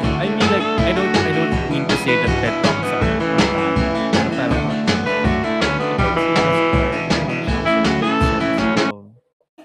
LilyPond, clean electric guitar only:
\new Staff \with { instrumentName = "Clean electric guitar" } { \clef bass \time 4/4 \key a \major \tempo 4 = 162 <d a>8 <d a>8 <d b>8 <d a>8 <d a>8 <d a>8 <d b>8 <d a>8 | <e, b,>8 <e, b,>8 <e, cis>8 <e, b,>8 <e, b,>8 <e, b,>8 <e, cis>8 <e, b,>8 | <a, e>8 <a, e>8 <a, fis>8 <a, e>8 <a, e>8 <a, e>8 <a, fis>8 <a, e>8 | <d a>8 <d a>8 <d b>8 <d a>8 <d a>8 <d a>8 <d b>8 <d a>8 |
<e, b,>8 <e, b,>8 <e, cis>8 <e, b,>8 <e, b,>8 <e, b,>8 <e, cis>8 <e, b,>8 | <a, e>8 <a, e>8 <a, fis>8 <a, e>8 <a, e>8 <a, e>8 <a, fis>8 <a, e>8 | }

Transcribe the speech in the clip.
Yun I mean like I don't I don't mean to say that TED Talks are are bad. ah. Pero Bad, parang oo, di naman. itong si The Star, meron siyang certain sense of